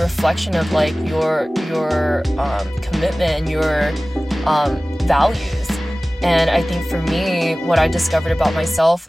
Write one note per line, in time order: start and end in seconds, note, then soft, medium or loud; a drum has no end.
0.00 1.18 E2 loud
0.00 kick medium
0.18 snare loud
0.18 closed hi-hat medium
0.53 snare medium
0.53 closed hi-hat medium
0.61 snare medium
0.61 closed hi-hat medium
0.71 1.35 B3 medium
0.71 1.35 E4 medium
0.71 1.36 F#4 medium
0.71 1.36 G4 medium
0.71 snare medium
0.71 closed hi-hat medium
0.79 snare medium
0.79 closed hi-hat medium
0.87 closed hi-hat medium
1.06 snare soft
1.21 closed hi-hat medium
1.40 1.86 B3 medium
1.40 1.86 E4 medium
1.40 1.86 F#4 medium
1.40 1.87 G4 medium
1.56 snare loud
1.56 closed hi-hat medium
1.75 closed hi-hat soft
1.89 2.21 E2 loud
1.89 2.19 B3 medium
1.89 2.19 E4 medium
1.89 2.20 F#4 medium
1.89 2.20 G4 medium
1.89 closed hi-hat medium
2.24 4.47 C2 loud
2.24 2.44 C4 medium
2.24 2.44 D4 medium
2.24 2.45 D#4 medium
2.24 2.45 G4 medium
2.24 8.79 B4 medium
2.24 kick loud
2.24 closed hi-hat medium
2.44 snare soft
2.59 closed hi-hat medium
2.77 kick loud
2.93 snare loud
2.93 closed hi-hat medium
3.12 closed hi-hat soft
3.28 kick medium
3.28 closed hi-hat medium
3.45 4.10 C4 medium
3.45 4.11 D4 medium
3.45 4.11 D#4 medium
3.45 4.11 G4 medium
3.45 closed hi-hat soft
3.62 closed hi-hat medium
3.81 snare medium
3.96 closed hi-hat medium
4.15 4.62 C4 medium
4.15 4.62 D4 medium
4.15 4.62 D#4 medium
4.15 4.62 G4 medium
4.31 snare loud
4.31 closed hi-hat medium
4.50 snare soft
4.65 4.96 D#2 medium
4.65 4.95 C4 medium
4.65 4.95 D4 medium
4.65 4.95 D#4 medium
4.65 4.96 G4 loud
4.65 kick medium
4.65 closed hi-hat medium
4.99 7.22 C2 medium
4.99 5.20 C4 medium
4.99 5.20 D4 medium
4.99 5.20 D#4 medium
4.99 5.20 G4 medium
4.99 kick loud
4.99 closed hi-hat medium
5.19 snare soft
5.34 kick loud
5.34 open hi-hat medium
5.53 kick loud
5.69 snare loud
5.69 closed hi-hat medium
6.03 kick medium
6.03 closed hi-hat medium
6.21 6.86 C4 medium
6.21 6.87 D4 medium
6.21 6.87 D#4 medium
6.21 6.87 G4 medium
6.21 closed hi-hat soft
6.38 closed hi-hat medium
6.57 snare medium
6.73 closed hi-hat medium
6.91 7.38 C4 medium
6.91 7.38 D4 medium
6.91 7.38 D#4 medium
6.91 7.38 G4 medium
7.07 snare loud
7.07 closed hi-hat medium
7.26 closed hi-hat soft
7.41 7.71 C4 medium
7.41 7.71 D4 medium
7.41 7.71 D#4 medium
7.41 7.71 G4 loud
7.41 closed hi-hat medium
7.75 8.79 E2 medium
7.75 7.96 B3 medium
7.75 7.96 E4 medium
7.75 7.96 F#4 medium
7.75 7.97 G4 medium
7.75 kick loud
7.75 closed hi-hat medium
7.95 snare soft
8.10 closed hi-hat medium
8.29 kick loud
8.45 snare loud
8.45 closed hi-hat medium
8.64 closed hi-hat soft